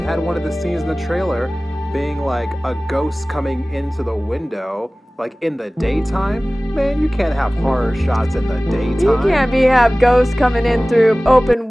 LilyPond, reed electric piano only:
\new Staff \with { instrumentName = "Reed electric piano" } { \time 4/4 \key a \minor \tempo 4 = 83 <f a d' a'>1~ | <f a d' a'>1 | <e a c' g'>2~ <e a c' g'>8 <e a c' g'>4. | <e a c' e'>2~ <e a c' e'>8. <e a c' g'>16 r4 | }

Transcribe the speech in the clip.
had one of the scenes in the trailer being like a ghost coming into the window, like in the daytime. Man, you can't have horror shots in the daytime. You can't be have ghosts coming in through open